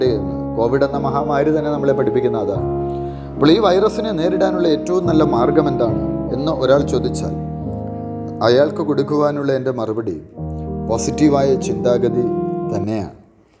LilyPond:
<<
  \new Staff \with { instrumentName = "French horn" } { \time 3/4 \key aes \major \tempo 4 = 71 des'4 bes'4 aes'4 | f'8 r8 ees'2 | f'4 fes'8 c'8 bes4 | bes4 aes4 r4 |
\key ees \major bes4. g'8 f'4 | }
  \new Staff \with { instrumentName = "Grand piano" } { \clef bass \time 3/4 \key aes \major des,4 <aes bes fes'>4 <aes bes fes'>4 | des,4 <g bes ees'>4 <g bes ees'>4 | <c, ees aes ees'>4 <des, fes aes des'>4 <ees, ees g des'>4 | <aes, ees aes c'>2. |
\key ees \major \tuplet 3/2 { ees,8 g8 ees8 g8 f8 g8 ees8 f8 ees8 } | }
>>